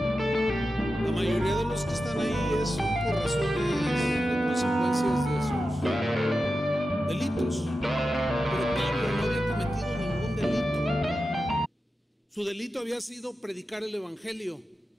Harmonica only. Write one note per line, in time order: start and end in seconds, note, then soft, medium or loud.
1.26 1.39 D5 medium
1.40 1.74 A#4 medium
1.72 1.86 D5 medium
1.87 2.16 D5 medium
2.18 2.32 D5 medium
2.33 2.69 B4 medium
4.62 5.21 A#4 medium
5.25 5.68 A4 medium
9.51 9.68 F4 medium
9.67 9.81 G4 medium
9.82 9.96 D5 medium
9.98 10.36 D5 medium